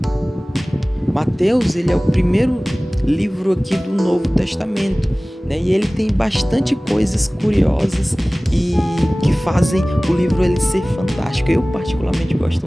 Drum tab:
CC |----------------|----------------|----------------|----------------|
SD |----o-------o---|----o-------o---|----o-------o---|----o---oo-oo-oo|
BD |o-----o-------o-|o-----o---------|o-----o-------o-|o-----o---------|

CC |x---------------|----------------|
SD |----o-------o---|----o-------o---|
BD |o-----o-------o-|o-----o---------|